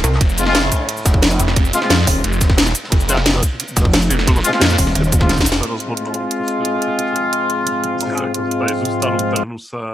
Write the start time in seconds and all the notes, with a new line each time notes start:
0.04 C2, closed hi-hat, ride, shaker
0.12 snare
0.21 F1, kick, closed hi-hat, ride
0.29 shaker
0.38 G#3 C4 F4, closed hi-hat, ride, shaker
0.46 G#3 C4 F4, snare, ride
0.55 snare, closed hi-hat, ride
0.64 snare
0.71 kick, closed hi-hat, ride, shaker
0.89 closed hi-hat, ride
0.97 shaker
1.05 F1, kick, snare, closed hi-hat, ride, shaker
1.14 kick
1.22 snare, closed hi-hat, ride
1.31 shaker
1.39 F1, closed hi-hat, ride, shaker
1.48 snare
1.56 kick, closed hi-hat, ride
1.65 shaker
1.73 G#3 C4 F4, snare, closed hi-hat, ride, shaker
1.82 G#3 C4 F4, snare
1.90 F2, snare, closed hi-hat, ride
1.98 snare
2.07 D#1, kick, open hi-hat, ride, shaker
2.24 F1, closed hi-hat, ride
2.33 shaker
2.41 kick, snare, closed hi-hat, ride, shaker
2.50 kick, snare
2.57 snare, closed hi-hat, ride
2.67 snare, shaker
2.75 closed hi-hat, ride, shaker
2.84 snare
2.92 F1, kick, closed hi-hat, ride
3.00 shaker
3.09 G#3 C4 F4, closed hi-hat, ride, shaker
3.17 snare, ride
3.25 snare, closed hi-hat, ride
3.34 snare
3.43 kick, closed hi-hat, ride, shaker
3.60 closed hi-hat, ride
3.68 shaker
3.76 F1, kick, snare, closed hi-hat, ride, shaker
3.85 kick
3.93 snare, closed hi-hat, ride
4.02 shaker
4.11 F1, closed hi-hat, ride, shaker
4.19 snare
4.28 kick, closed hi-hat, ride
4.36 shaker
4.44 G#3 C4 F4, snare, closed hi-hat, ride, shaker
4.53 G#3 C4 F4, snare
4.61 F2, snare, closed hi-hat, ride
4.70 snare, shaker
4.78 D#1, kick, open hi-hat, ride, shaker
4.87 snare
4.95 D#1, closed hi-hat, ride
5.04 shaker
5.12 kick, closed hi-hat, ride, shaker
5.20 G#3 C4 F4, kick, snare, ride
5.29 snare, closed hi-hat, ride
5.38 kick, snare, shaker
5.41 snare
5.46 F1, closed hi-hat, ride, shaker
5.52 snare
5.63 G#3 C4 F4 C5, closed hi-hat
5.80 closed hi-hat
5.97 closed hi-hat
6.14 closed hi-hat
6.31 closed hi-hat
6.48 closed hi-hat
6.65 closed hi-hat
6.82 closed hi-hat
6.99 closed hi-hat
7.16 closed hi-hat
7.33 closed hi-hat
7.50 closed hi-hat
7.67 closed hi-hat
7.84 closed hi-hat
8.01 closed hi-hat
8.18 closed hi-hat
8.34 G#3 C4 F4, closed hi-hat
8.51 closed hi-hat
8.68 closed hi-hat
8.85 closed hi-hat
9.02 closed hi-hat
9.19 closed hi-hat
9.36 closed hi-hat